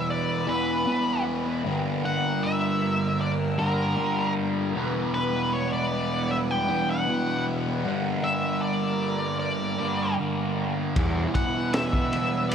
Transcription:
Already playing: distorted electric guitar E2 B2 E3, string section G3 B3 E4 B4
0.10 lead electric guitar D5
0.47 distorted electric guitar E2 B2 E3, lead electric guitar B4
0.86 distorted electric guitar E2 B2 E3
1.64 distorted electric guitar G2 D3 G3, string section A#3 D4 A#4
2.05 lead electric guitar F#5
2.43 lead electric guitar E5
3.21 lead electric guitar D5
3.58 distorted electric guitar G2 D3 G3, lead electric guitar A#4
3.97 distorted electric guitar G2 D3 G3
4.74 distorted electric guitar E2 B2 E3, string section B3 E4 B4
5.14 lead electric guitar B4
5.53 lead electric guitar C#5
5.73 lead electric guitar D5
6.31 lead electric guitar E5
6.51 lead electric guitar G5
6.68 distorted electric guitar E2 B2 E3
6.90 lead electric guitar F#5
7.08 distorted electric guitar E2 B2 E3
7.84 distorted electric guitar G2 D3 G3, string section A#3 D4 A#4
8.24 lead electric guitar E5
8.62 lead electric guitar D5
9.40 lead electric guitar D5
9.78 distorted electric guitar G2 D3 G3
10.18 distorted electric guitar G2 D3 G3
10.96 distorted electric guitar E2 B2 E3, picked electric bass E2, string section G3 B3 E4 B4, kick, ride
11.35 lead electric guitar F#5, kick, ride
11.73 lead electric guitar E5, snare, ride
11.93 kick, high conga
12.13 ride, high conga, low conga
12.49 lead electric guitar D5, ride

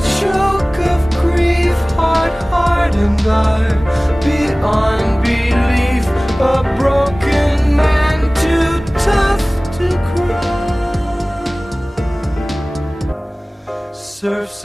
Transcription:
Already playing: analog synth pad D3 A3 E4, grand piano A3 D4 E4 C5
0.08 fm bass D2, snare, closed hi-hat
0.34 fm bass D2, closed hi-hat
0.60 fm bass D2, kick, closed hi-hat
0.85 fm bass D2, grand piano A3 D4 E4 A4, kick, closed hi-hat
1.11 fm bass C2, snare, closed hi-hat
1.37 fm bass F1, closed hi-hat
1.63 fm bass G1, analog synth pad G3 D4 A#4, grand piano A#3 D4 G4 A#4, closed hi-hat
1.89 fm bass G1, closed hi-hat
2.02 grand piano A#3 D4 G4 A#4
2.15 fm bass G1, grand piano A#3 D4 G4 A#4, snare, closed hi-hat
2.41 fm bass G1, kick, closed hi-hat
2.66 fm bass G1, kick, closed hi-hat
2.92 fm bass G1, closed hi-hat
3.18 fm bass F1, snare, closed hi-hat
3.44 fm bass C2, closed hi-hat
3.70 fm bass D2, analog synth pad D3 A3 E4, grand piano A3 D4 E4 A4, kick, closed hi-hat
3.96 fm bass D2, kick, closed hi-hat
4.09 grand piano A3 D4 E4 A4
4.22 fm bass D2, snare, closed hi-hat
4.48 fm bass D2, closed hi-hat
4.73 fm bass D2, kick, closed hi-hat
4.99 fm bass D2, grand piano A3 D4 E4 A4, kick, closed hi-hat
5.25 fm bass C2, snare, closed hi-hat
5.51 fm bass F2, analog synth pad G3 F4, grand piano A3 C4 F4 G4, closed hi-hat
5.77 closed hi-hat
6.03 fm bass F2, closed hi-hat
6.16 grand piano A3 C4 F4 G4
6.28 fm bass F2, grand piano A3 C4 F4 A4, snare, closed hi-hat
6.54 fm bass F2, kick, closed hi-hat, mid tom
6.80 fm bass F2, kick, closed hi-hat
7.06 fm bass F2, grand piano G5, closed hi-hat
7.32 fm bass F2, grand piano A5, snare, closed hi-hat, mid tom
7.58 fm bass C2, closed hi-hat
7.84 fm bass D2, analog synth pad D3 E4, grand piano A3 D4 E4 A4, kick, closed hi-hat
8.10 fm bass D2, kick, closed hi-hat
8.22 grand piano A3 D4 E4 A4
8.35 fm bass D2, snare, closed hi-hat
8.61 fm bass D2, closed hi-hat
8.87 fm bass D2, kick, closed hi-hat
9.13 fm bass D2, grand piano A3 D4 E4 A4, kick, closed hi-hat
9.39 fm bass C2, snare, closed hi-hat
9.65 fm bass F1, closed hi-hat
9.91 fm bass G1, analog synth pad G3 D4 A#4, grand piano A#3 D4 G4 A#4, closed hi-hat
10.16 fm bass G1, closed hi-hat
10.29 grand piano A#3 D4 G4 A4
10.42 fm bass G1, grand piano A#3 D4 G4 C5, snare, closed hi-hat
10.68 fm bass G1, kick, closed hi-hat
10.94 fm bass G1, kick, closed hi-hat
11.20 fm bass G1, closed hi-hat
11.46 fm bass F1, snare, closed hi-hat
11.72 fm bass C2, closed hi-hat
11.97 fm bass D2, analog synth pad D3 A3 E4, grand piano A3 D4 E4 A4, kick, closed hi-hat
12.23 fm bass D2, kick, closed hi-hat
12.36 grand piano A3 D4 E4 G4
12.49 fm bass D2, snare, closed hi-hat
12.75 fm bass D2, closed hi-hat
13.01 fm bass D2, kick, closed hi-hat

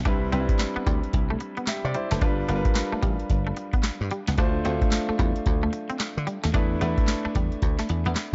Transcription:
0.05 slap bass C2, grand piano G3 C4 E4 B4, clean electric guitar D4, kick, closed hi-hat
0.32 slap bass C2, grand piano G3 C4 D4 B4, clean electric guitar C4, closed hi-hat
0.40 grand piano E4
0.49 muted clean electric guitar stroke, kick, closed hi-hat
0.59 muted clean electric guitar stroke, snare, clap, closed hi-hat
0.76 clean electric guitar B3, muted slap bass stroke
0.86 slap bass D2, clean electric guitar G3, kick, closed hi-hat
1.03 closed hi-hat
1.13 slap bass C2, kick, closed hi-hat
1.30 clean electric guitar A3
1.40 muted clean electric guitar stroke, closed hi-hat
1.57 clean electric guitar B3, closed hi-hat
1.67 grand piano G4 E5, muted clean electric guitar stroke, snare, clap, closed hi-hat
1.85 slap bass C3, grand piano D5
1.94 clean electric guitar G3, grand piano E4 C5, closed hi-hat
2.11 slap bass F#1, clean electric guitar A3, grand piano D4 B4, snare, closed hi-hat
2.21 slap bass G1, grand piano G3 D4 F4 B4, clean electric guitar D4, kick, closed hi-hat
2.48 slap bass G1, grand piano G3 D4 F4 A#4, clean electric guitar B3, closed hi-hat
2.56 grand piano B4
2.65 muted clean electric guitar stroke, kick, closed hi-hat
2.75 muted clean electric guitar stroke, snare, clap, closed hi-hat
2.92 clean electric guitar A3, muted slap bass stroke
3.02 slap bass A1, clean electric guitar G3, kick, closed hi-hat
3.19 closed hi-hat
3.30 slap bass G1, kick, closed hi-hat
3.47 clean electric guitar A3
3.56 muted clean electric guitar stroke, closed hi-hat
3.73 clean electric guitar B3, kick, closed hi-hat
3.83 muted clean electric guitar stroke, snare, clap, closed hi-hat
4.01 slap bass G2
4.11 clean electric guitar G3, closed hi-hat
4.27 slap bass C#2, clean electric guitar B3, snare, closed hi-hat
4.38 slap bass D2, grand piano A3 D4 F4 C5, clean electric guitar D4, kick, closed hi-hat
4.64 slap bass D2, grand piano A3 D4 F4 C5, clean electric guitar C4, closed hi-hat
4.81 muted clean electric guitar stroke, kick, closed hi-hat
4.92 muted clean electric guitar stroke, snare, clap, closed hi-hat
5.09 clean electric guitar A3, muted slap bass stroke
5.19 slap bass E2, clean electric guitar G3, kick, closed hi-hat
5.36 closed hi-hat
5.46 slap bass D2, kick, closed hi-hat
5.63 clean electric guitar A3
5.73 muted clean electric guitar stroke, closed hi-hat
5.89 clean electric guitar C4, closed hi-hat
6.00 muted clean electric guitar stroke, snare, clap, closed hi-hat
6.17 slap bass D3
6.27 clean electric guitar G3, closed hi-hat
6.44 slap bass D#2, clean electric guitar A3, snare, closed hi-hat
6.54 slap bass E2, grand piano A3 D4 E4 B4, clean electric guitar D4, kick, closed hi-hat
6.81 slap bass E2, grand piano A3 D4 E4 B4, clean electric guitar B3, closed hi-hat
6.97 muted clean electric guitar stroke, kick, closed hi-hat
7.08 muted clean electric guitar stroke, snare, clap, closed hi-hat
7.25 clean electric guitar A3, muted slap bass stroke
7.35 slap bass E2, clean electric guitar G3, kick, closed hi-hat
7.52 closed hi-hat
7.62 slap bass D2, kick, closed hi-hat
7.79 clean electric guitar A3, snare
7.89 slap bass E2, muted clean electric guitar stroke, closed hi-hat
8.05 slap bass E2, clean electric guitar B3, closed hi-hat
8.16 muted clean electric guitar stroke, snare, clap, closed hi-hat

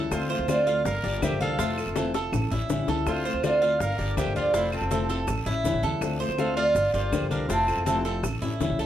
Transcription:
Already playing: upright bass C#2, nylon-string guitar E3 G3 C#4 E4, cuban tres A4
0.11 upright bass D2, nylon-string guitar D3 A3 C4 F4, trumpet F4, resonator guitar played with a steel bar C5, high bongo, high conga, long guiro, claves, maracas
0.30 nylon-string guitar A3 C4 F4, cuban tres C5, high conga, maracas
0.39 upright bass D2
0.48 nylon-string guitar D3 A3 C4 F4, trumpet F4, resonator guitar played with a steel bar D5, high bongo, high conga, short guiro, claves, maracas
0.67 nylon-string guitar A3 C4 F4, cuban tres F5, high bongo, high conga, short guiro, maracas
0.85 upright bass G1, trumpet A#4, resonator guitar played with a steel bar F5, muted nylon-string guitar stroke, high bongo, high conga, long guiro, maracas
1.03 upright bass G1, nylon-string guitar A#3 D4 G4, cuban tres D5, high bongo, high conga, maracas
1.22 upright bass D2, nylon-string guitar D3 F3 A#3 D4 G4, trumpet G4, resonator guitar played with a steel bar E5, high bongo, low bongo, high conga, short guiro, claves, maracas
1.31 upright bass G1
1.40 upright bass C2, trumpet A4, cuban tres F5, resonator guitar played with a steel bar F5, high bongo, high conga, short guiro, maracas
1.59 upright bass F1, nylon-string guitar C3 E3 A3 C4 F4, cuban tres F4, high bongo, high conga, long guiro, maracas
1.77 nylon-string guitar A3 C4 F4, high conga, claves, maracas
1.86 upright bass F1
1.96 nylon-string guitar C3 E3 A3 C4 F4, cuban tres A4, high bongo, high conga, short guiro, maracas
2.14 nylon-string guitar A3 F4, cuban tres A4, high bongo, high conga, short guiro, maracas
2.32 upright bass A1, muted nylon-string guitar stroke, low bongo, high conga, low conga, long guiro, claves, maracas
2.51 upright bass A1, nylon-string guitar G3 C#4 E4, cuban tres E4, high conga, low conga, maracas
2.70 upright bass A1, nylon-string guitar E3 G3 C#4 E4, low bongo, high conga, short guiro, maracas
2.88 upright bass C#2, cuban tres A4, low bongo, high conga, short guiro, maracas
3.06 upright bass D2, nylon-string guitar D3 A3 C4 F4, trumpet F4, resonator guitar played with a steel bar C5, high bongo, long guiro, claves, maracas
3.25 nylon-string guitar A3 C4 F4, cuban tres C5, high conga, maracas
3.34 upright bass D2
3.44 nylon-string guitar D3 A3 C4 F4, trumpet F4, resonator guitar played with a steel bar D5, high bongo, high conga, short guiro, claves, maracas
3.62 nylon-string guitar A3 C4 F4, cuban tres F5, high bongo, short guiro, maracas
3.80 upright bass G1, trumpet A#4, resonator guitar played with a steel bar F5, muted nylon-string guitar stroke, high bongo, high conga, long guiro, maracas
3.99 upright bass G1, nylon-string guitar A#3 D4 G4, cuban tres D5, high bongo, high conga, maracas
4.17 upright bass D2, nylon-string guitar D3 F3 A#3 D4 G4, trumpet G4, resonator guitar played with a steel bar E5, high bongo, low bongo, high conga, short guiro, claves, maracas
4.26 upright bass G1
4.35 upright bass D2, trumpet F4, resonator guitar played with a steel bar D5, cuban tres F5, high bongo, high conga, short guiro, maracas
4.54 upright bass F1, nylon-string guitar C3 E3 A3 C4 F4, trumpet E4, cuban tres F4, resonator guitar played with a steel bar C5, high bongo, long guiro, maracas
4.73 nylon-string guitar A3 C4 F4, trumpet C4, resonator guitar played with a steel bar A4, high conga, claves, maracas
4.81 upright bass F1
4.91 nylon-string guitar C3 E3 A3 C4 F4, cuban tres A4, high bongo, high conga, short guiro, maracas
5.09 nylon-string guitar A3 C4 F4, cuban tres A4, high bongo, high conga, short guiro, maracas
5.27 upright bass A1, muted nylon-string guitar stroke, high bongo, high conga, low conga, long guiro, claves, maracas
5.46 upright bass A1, nylon-string guitar G3 C#4 E4, cuban tres E4, high bongo, high conga, low conga, maracas
5.64 upright bass E2, nylon-string guitar E3 G3 C#4 E4, high bongo, low bongo, high conga, short guiro, maracas
5.74 upright bass A1
5.83 upright bass E2, cuban tres A4, high bongo, high conga, short guiro, maracas
6.01 upright bass D2, nylon-string guitar D3 A3 C4 F4, high bongo, long guiro, claves, maracas
6.20 nylon-string guitar A3 C4 F4, cuban tres C5, high conga, maracas
6.29 upright bass D2
6.38 nylon-string guitar D3 A3 C4 F4, trumpet A4, resonator guitar played with a steel bar F5, high bongo, high conga, short guiro, claves, maracas
6.57 nylon-string guitar A3 C4 F4, trumpet F4, resonator guitar played with a steel bar D5, cuban tres F5, high bongo, high conga, short guiro, maracas
6.75 upright bass G1, muted nylon-string guitar stroke, high bongo, high conga, long guiro, maracas
6.94 upright bass G1, nylon-string guitar A#3 D4 G4, trumpet F4, resonator guitar played with a steel bar C5, cuban tres D5, high bongo, high conga, maracas
7.12 upright bass D2, nylon-string guitar D3 F3 A#3 D4 G4, high bongo, low bongo, high conga, short guiro, claves, maracas
7.21 upright bass G1
7.30 upright bass C2, trumpet D4, resonator guitar played with a steel bar A#4, cuban tres F5, high bongo, high conga, short guiro, maracas
7.49 upright bass F1, nylon-string guitar C3 E3 A3 C4 F4, trumpet C4, cuban tres F4, resonator guitar played with a steel bar A4, high bongo, high conga, long guiro, maracas
7.68 nylon-string guitar A3 C4 F4, high conga, claves, maracas
7.77 upright bass F1
7.86 nylon-string guitar C3 E3 A3 C4 F4, trumpet C4, resonator guitar played with a steel bar A4, cuban tres A4, high bongo, high conga, short guiro, maracas
8.05 nylon-string guitar A3 C4 F4, cuban tres A4, high bongo, short guiro, maracas
8.23 upright bass A1, muted nylon-string guitar stroke, high bongo, high conga, low conga, long guiro, claves, maracas
8.42 upright bass A1, nylon-string guitar G3 C#4 E4, cuban tres E4, high bongo, high conga, low conga, maracas
8.60 upright bass E2, nylon-string guitar E3 G3 C#4 E4, high bongo, low bongo, high conga, short guiro, maracas
8.70 upright bass A1
8.79 upright bass C#2, cuban tres A4, high bongo, short guiro, maracas

